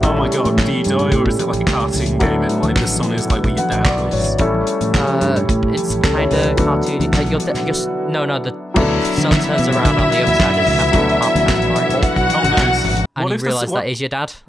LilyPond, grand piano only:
\new Staff \with { instrumentName = "Grand piano" } { \time 4/4 \key d \major \tempo 4 = 110 << { e''16 r2. r8. | r2 r8 fis''8 d''8 cis''8 | r2. <cis' a'>16 <e' cis''>16 b'16 <cis' a'>16~ | <cis' a'>16 r2. r8. |
r1 | r1 | } \\ { <g a cis' e' a'>1 | <fis b d' e' a'>1 | <g a cis' e' a'>1 | <fis b d' e' a'>1 |
<fis b d' e' a'>1 | <fis b d' e' a'>1 | } >> }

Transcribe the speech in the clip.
Oh my god, and do you die or is it like a cartoon game and like the sun is like where your dad lives? Uh, it's kind of cartoony. Uh, you're, you're s- no, no. The the sun turns around on the other side is a katam- half Katamari ball, Oh nice. and what you realize this, what, that is your dad,